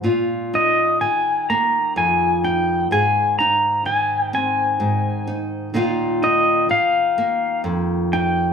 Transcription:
0, 0, Header, 1, 3, 480
1, 0, Start_track
1, 0, Tempo, 950872
1, 18, Time_signature, 6, 3, 24, 8
1, 4305, End_track
2, 0, Start_track
2, 0, Title_t, "Pedal steel guitar"
2, 0, Program_c, 0, 26
2, 278, Note_on_c, 0, 75, 70
2, 495, Note_off_c, 0, 75, 0
2, 510, Note_on_c, 0, 80, 68
2, 731, Note_off_c, 0, 80, 0
2, 756, Note_on_c, 0, 82, 74
2, 975, Note_off_c, 0, 82, 0
2, 997, Note_on_c, 0, 80, 72
2, 1215, Note_off_c, 0, 80, 0
2, 1234, Note_on_c, 0, 79, 71
2, 1453, Note_off_c, 0, 79, 0
2, 1476, Note_on_c, 0, 80, 82
2, 1708, Note_off_c, 0, 80, 0
2, 1710, Note_on_c, 0, 82, 81
2, 1947, Note_off_c, 0, 82, 0
2, 1949, Note_on_c, 0, 80, 76
2, 2131, Note_off_c, 0, 80, 0
2, 2131, Note_on_c, 0, 79, 76
2, 2188, Note_off_c, 0, 79, 0
2, 2194, Note_on_c, 0, 80, 68
2, 2707, Note_off_c, 0, 80, 0
2, 3149, Note_on_c, 0, 75, 74
2, 3385, Note_off_c, 0, 75, 0
2, 3387, Note_on_c, 0, 77, 87
2, 3842, Note_off_c, 0, 77, 0
2, 4105, Note_on_c, 0, 79, 73
2, 4305, Note_off_c, 0, 79, 0
2, 4305, End_track
3, 0, Start_track
3, 0, Title_t, "Nylon-string guitar"
3, 0, Program_c, 1, 24
3, 18, Note_on_c, 1, 46, 54
3, 22, Note_on_c, 1, 65, 48
3, 270, Note_on_c, 1, 63, 45
3, 503, Note_off_c, 1, 46, 0
3, 510, Note_on_c, 1, 51, 47
3, 756, Note_on_c, 1, 58, 49
3, 990, Note_on_c, 1, 41, 57
3, 1231, Note_off_c, 1, 63, 0
3, 1233, Note_on_c, 1, 63, 45
3, 1443, Note_off_c, 1, 58, 0
3, 1466, Note_off_c, 1, 41, 0
3, 1468, Note_off_c, 1, 65, 0
3, 1468, Note_on_c, 1, 44, 53
3, 1475, Note_on_c, 1, 68, 53
3, 1715, Note_off_c, 1, 63, 0
3, 1717, Note_on_c, 1, 63, 48
3, 1940, Note_off_c, 1, 51, 0
3, 1946, Note_on_c, 1, 51, 51
3, 2187, Note_on_c, 1, 60, 53
3, 2416, Note_off_c, 1, 44, 0
3, 2422, Note_on_c, 1, 44, 52
3, 2660, Note_off_c, 1, 63, 0
3, 2662, Note_on_c, 1, 63, 44
3, 2872, Note_off_c, 1, 44, 0
3, 2874, Note_off_c, 1, 60, 0
3, 2877, Note_off_c, 1, 68, 0
3, 2892, Note_off_c, 1, 51, 0
3, 2896, Note_on_c, 1, 46, 56
3, 2899, Note_on_c, 1, 51, 45
3, 2902, Note_on_c, 1, 58, 48
3, 2905, Note_off_c, 1, 63, 0
3, 2907, Note_on_c, 1, 63, 51
3, 2909, Note_on_c, 1, 65, 55
3, 3142, Note_off_c, 1, 63, 0
3, 3144, Note_on_c, 1, 63, 48
3, 3372, Note_off_c, 1, 51, 0
3, 3377, Note_off_c, 1, 46, 0
3, 3378, Note_on_c, 1, 51, 54
3, 3621, Note_off_c, 1, 58, 0
3, 3623, Note_on_c, 1, 58, 53
3, 3856, Note_on_c, 1, 41, 57
3, 4101, Note_off_c, 1, 63, 0
3, 4103, Note_on_c, 1, 63, 47
3, 4305, Note_off_c, 1, 41, 0
3, 4305, Note_off_c, 1, 51, 0
3, 4305, Note_off_c, 1, 58, 0
3, 4305, Note_off_c, 1, 63, 0
3, 4305, Note_off_c, 1, 65, 0
3, 4305, End_track
0, 0, End_of_file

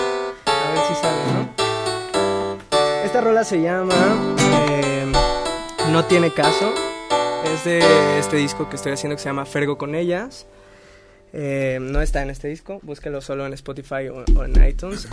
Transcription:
0, 0, Header, 1, 2, 480
1, 0, Start_track
1, 0, Key_signature, 1, "major"
1, 0, Tempo, 1117318
1, 1171, Time_signature, 4, 2, 24, 8
1, 1171, Tempo, 1209677
1, 2131, Tempo, 1295896
1, 2611, Tempo, 1369863
1, 3091, Tempo, 1408451
1, 4784, End_track
2, 0, Start_track
2, 0, Title_t, "Harpsichord"
2, 0, Program_c, 0, 6
2, 0, Note_on_c, 0, 48, 86
2, 0, Note_on_c, 0, 59, 95
2, 0, Note_on_c, 0, 72, 88
2, 116, Note_off_c, 0, 48, 0
2, 116, Note_off_c, 0, 59, 0
2, 186, Note_off_c, 0, 72, 0
2, 202, Note_on_c, 0, 49, 84
2, 202, Note_on_c, 0, 61, 91
2, 203, Note_on_c, 0, 69, 78
2, 317, Note_off_c, 0, 61, 0
2, 327, Note_on_c, 0, 62, 93
2, 349, Note_off_c, 0, 49, 0
2, 440, Note_off_c, 0, 62, 0
2, 443, Note_on_c, 0, 64, 103
2, 445, Note_on_c, 0, 47, 90
2, 591, Note_off_c, 0, 64, 0
2, 592, Note_off_c, 0, 47, 0
2, 666, Note_off_c, 0, 69, 0
2, 681, Note_on_c, 0, 67, 107
2, 683, Note_on_c, 0, 76, 86
2, 684, Note_on_c, 0, 45, 95
2, 798, Note_off_c, 0, 67, 0
2, 800, Note_on_c, 0, 66, 102
2, 834, Note_off_c, 0, 45, 0
2, 919, Note_off_c, 0, 66, 0
2, 919, Note_on_c, 0, 64, 106
2, 920, Note_on_c, 0, 43, 92
2, 1073, Note_off_c, 0, 64, 0
2, 1074, Note_off_c, 0, 43, 0
2, 1157, Note_off_c, 0, 76, 0
2, 1169, Note_on_c, 0, 50, 93
2, 1170, Note_on_c, 0, 74, 97
2, 1171, Note_on_c, 0, 66, 99
2, 1626, Note_off_c, 0, 50, 0
2, 1626, Note_off_c, 0, 74, 0
2, 1627, Note_off_c, 0, 66, 0
2, 1639, Note_on_c, 0, 64, 91
2, 1640, Note_on_c, 0, 48, 90
2, 1640, Note_on_c, 0, 76, 89
2, 1790, Note_off_c, 0, 64, 0
2, 1884, Note_on_c, 0, 62, 83
2, 2003, Note_off_c, 0, 62, 0
2, 2004, Note_on_c, 0, 60, 89
2, 2115, Note_off_c, 0, 76, 0
2, 2116, Note_off_c, 0, 48, 0
2, 2126, Note_off_c, 0, 60, 0
2, 2128, Note_on_c, 0, 47, 83
2, 2129, Note_on_c, 0, 62, 82
2, 2129, Note_on_c, 0, 78, 84
2, 2244, Note_off_c, 0, 62, 0
2, 2246, Note_on_c, 0, 64, 82
2, 2276, Note_off_c, 0, 47, 0
2, 2363, Note_off_c, 0, 64, 0
2, 2369, Note_on_c, 0, 45, 85
2, 2370, Note_on_c, 0, 66, 95
2, 2485, Note_on_c, 0, 67, 83
2, 2486, Note_off_c, 0, 66, 0
2, 2519, Note_off_c, 0, 45, 0
2, 2595, Note_off_c, 0, 78, 0
2, 2605, Note_off_c, 0, 67, 0
2, 2607, Note_on_c, 0, 48, 85
2, 2609, Note_on_c, 0, 66, 89
2, 2609, Note_on_c, 0, 69, 79
2, 2724, Note_off_c, 0, 66, 0
2, 2724, Note_on_c, 0, 64, 82
2, 2755, Note_off_c, 0, 48, 0
2, 2841, Note_off_c, 0, 64, 0
2, 2844, Note_on_c, 0, 47, 85
2, 2844, Note_on_c, 0, 62, 82
2, 2962, Note_off_c, 0, 62, 0
2, 2968, Note_on_c, 0, 60, 73
2, 2996, Note_off_c, 0, 47, 0
2, 3075, Note_off_c, 0, 69, 0
2, 3087, Note_off_c, 0, 60, 0
2, 3090, Note_on_c, 0, 43, 72
2, 3090, Note_on_c, 0, 62, 75
2, 3091, Note_on_c, 0, 71, 77
2, 3100, Note_on_c, 0, 55, 67
2, 3100, Note_on_c, 0, 59, 65
2, 4533, Note_off_c, 0, 43, 0
2, 4533, Note_off_c, 0, 62, 0
2, 4534, Note_off_c, 0, 71, 0
2, 4543, Note_off_c, 0, 59, 0
2, 4544, Note_off_c, 0, 55, 0
2, 4784, End_track
0, 0, End_of_file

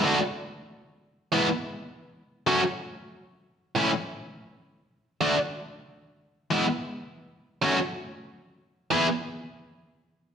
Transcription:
0, 0, Header, 1, 2, 480
1, 0, Start_track
1, 0, Tempo, 500000
1, 9931, End_track
2, 0, Start_track
2, 0, Title_t, "Distorted electric guitar"
2, 0, Program_c, 0, 30
2, 31, Note_on_c, 0, 50, 98
2, 42, Note_on_c, 0, 57, 98
2, 46, Note_on_c, 0, 62, 90
2, 51, Note_on_c, 0, 66, 106
2, 165, Note_off_c, 0, 50, 0
2, 170, Note_off_c, 0, 57, 0
2, 172, Note_off_c, 0, 62, 0
2, 175, Note_off_c, 0, 66, 0
2, 1274, Note_on_c, 0, 52, 84
2, 1280, Note_on_c, 0, 56, 95
2, 1284, Note_on_c, 0, 59, 103
2, 1289, Note_on_c, 0, 64, 104
2, 1406, Note_off_c, 0, 52, 0
2, 1409, Note_off_c, 0, 56, 0
2, 1411, Note_off_c, 0, 59, 0
2, 1414, Note_off_c, 0, 64, 0
2, 2368, Note_on_c, 0, 57, 89
2, 2370, Note_on_c, 0, 54, 103
2, 2376, Note_on_c, 0, 61, 112
2, 2378, Note_on_c, 0, 66, 103
2, 2496, Note_off_c, 0, 57, 0
2, 2497, Note_off_c, 0, 54, 0
2, 2500, Note_off_c, 0, 61, 0
2, 2501, Note_off_c, 0, 66, 0
2, 3613, Note_on_c, 0, 45, 89
2, 3615, Note_on_c, 0, 52, 97
2, 3623, Note_on_c, 0, 57, 96
2, 3626, Note_on_c, 0, 61, 106
2, 3626, Note_on_c, 0, 64, 94
2, 3739, Note_off_c, 0, 45, 0
2, 3740, Note_off_c, 0, 52, 0
2, 3744, Note_off_c, 0, 57, 0
2, 3745, Note_off_c, 0, 61, 0
2, 3745, Note_off_c, 0, 64, 0
2, 5003, Note_on_c, 0, 50, 104
2, 5010, Note_on_c, 0, 57, 104
2, 5016, Note_on_c, 0, 62, 114
2, 5016, Note_on_c, 0, 66, 104
2, 5132, Note_off_c, 0, 50, 0
2, 5135, Note_off_c, 0, 57, 0
2, 5138, Note_off_c, 0, 62, 0
2, 5138, Note_off_c, 0, 66, 0
2, 6248, Note_on_c, 0, 52, 94
2, 6248, Note_on_c, 0, 56, 94
2, 6257, Note_on_c, 0, 59, 100
2, 6263, Note_on_c, 0, 64, 112
2, 6374, Note_off_c, 0, 52, 0
2, 6374, Note_off_c, 0, 56, 0
2, 6379, Note_off_c, 0, 59, 0
2, 6382, Note_off_c, 0, 64, 0
2, 7321, Note_on_c, 0, 54, 87
2, 7325, Note_on_c, 0, 57, 102
2, 7335, Note_on_c, 0, 61, 109
2, 7342, Note_on_c, 0, 66, 104
2, 7453, Note_off_c, 0, 54, 0
2, 7455, Note_off_c, 0, 57, 0
2, 7460, Note_off_c, 0, 61, 0
2, 7464, Note_off_c, 0, 66, 0
2, 8554, Note_on_c, 0, 52, 86
2, 8562, Note_on_c, 0, 59, 97
2, 8570, Note_on_c, 0, 64, 114
2, 8571, Note_on_c, 0, 68, 104
2, 8690, Note_off_c, 0, 52, 0
2, 8694, Note_off_c, 0, 59, 0
2, 8698, Note_off_c, 0, 64, 0
2, 8698, Note_off_c, 0, 68, 0
2, 9931, End_track
0, 0, End_of_file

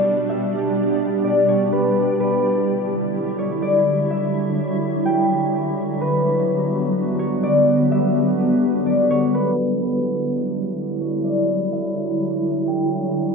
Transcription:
0, 0, Header, 1, 3, 480
1, 0, Start_track
1, 0, Tempo, 476190
1, 54, Time_signature, 4, 2, 24, 8
1, 13452, End_track
2, 0, Start_track
2, 0, Title_t, "Harp"
2, 0, Program_c, 0, 46
2, 0, Note_on_c, 0, 71, 83
2, 0, Note_on_c, 0, 74, 82
2, 297, Note_on_c, 0, 76, 88
2, 444, Note_off_c, 0, 71, 0
2, 1249, Note_off_c, 0, 74, 0
2, 1253, Note_on_c, 0, 74, 81
2, 1498, Note_on_c, 0, 73, 82
2, 1558, Note_off_c, 0, 74, 0
2, 1737, Note_on_c, 0, 71, 77
2, 2034, Note_off_c, 0, 76, 0
2, 2213, Note_off_c, 0, 71, 0
2, 2217, Note_on_c, 0, 71, 74
2, 3409, Note_off_c, 0, 73, 0
2, 3413, Note_on_c, 0, 73, 79
2, 3652, Note_on_c, 0, 74, 86
2, 3713, Note_off_c, 0, 73, 0
2, 4139, Note_on_c, 0, 76, 77
2, 4282, Note_off_c, 0, 71, 0
2, 5096, Note_on_c, 0, 79, 82
2, 5514, Note_off_c, 0, 74, 0
2, 5876, Note_off_c, 0, 76, 0
2, 6059, Note_on_c, 0, 71, 81
2, 6661, Note_off_c, 0, 79, 0
2, 7250, Note_on_c, 0, 73, 85
2, 7493, Note_on_c, 0, 74, 90
2, 7554, Note_off_c, 0, 73, 0
2, 7979, Note_on_c, 0, 76, 86
2, 8125, Note_off_c, 0, 71, 0
2, 8929, Note_off_c, 0, 74, 0
2, 8933, Note_on_c, 0, 74, 77
2, 9178, Note_on_c, 0, 73, 87
2, 9238, Note_off_c, 0, 74, 0
2, 9416, Note_on_c, 0, 71, 77
2, 9716, Note_off_c, 0, 76, 0
2, 9894, Note_off_c, 0, 71, 0
2, 9898, Note_on_c, 0, 71, 72
2, 11092, Note_off_c, 0, 73, 0
2, 11096, Note_on_c, 0, 73, 71
2, 11335, Note_on_c, 0, 74, 82
2, 11395, Note_off_c, 0, 73, 0
2, 11820, Note_on_c, 0, 76, 72
2, 11964, Note_off_c, 0, 71, 0
2, 12778, Note_on_c, 0, 79, 76
2, 13196, Note_off_c, 0, 74, 0
2, 13452, Note_off_c, 0, 76, 0
2, 13452, Note_off_c, 0, 79, 0
2, 13452, End_track
3, 0, Start_track
3, 0, Title_t, "Ambient pad"
3, 0, Program_c, 1, 92
3, 0, Note_on_c, 1, 47, 83
3, 0, Note_on_c, 1, 55, 79
3, 0, Note_on_c, 1, 62, 81
3, 54, Note_on_c, 1, 67, 92
3, 1936, Note_off_c, 1, 47, 0
3, 1936, Note_off_c, 1, 62, 0
3, 1955, Note_off_c, 1, 67, 0
3, 1973, Note_on_c, 1, 54, 93
3, 1974, Note_on_c, 1, 50, 84
3, 1975, Note_on_c, 1, 64, 75
3, 5774, Note_off_c, 1, 55, 0
3, 5776, Note_off_c, 1, 64, 0
3, 5813, Note_on_c, 1, 55, 78
3, 5813, Note_on_c, 1, 59, 79
3, 9613, Note_off_c, 1, 54, 0
3, 9614, Note_off_c, 1, 50, 0
3, 9615, Note_off_c, 1, 55, 0
3, 9615, Note_off_c, 1, 59, 0
3, 9654, Note_on_c, 1, 50, 81
3, 9654, Note_on_c, 1, 55, 75
3, 9654, Note_on_c, 1, 64, 76
3, 9655, Note_on_c, 1, 54, 92
3, 13452, Note_off_c, 1, 50, 0
3, 13452, Note_off_c, 1, 54, 0
3, 13452, Note_off_c, 1, 55, 0
3, 13452, Note_off_c, 1, 64, 0
3, 13452, End_track
0, 0, End_of_file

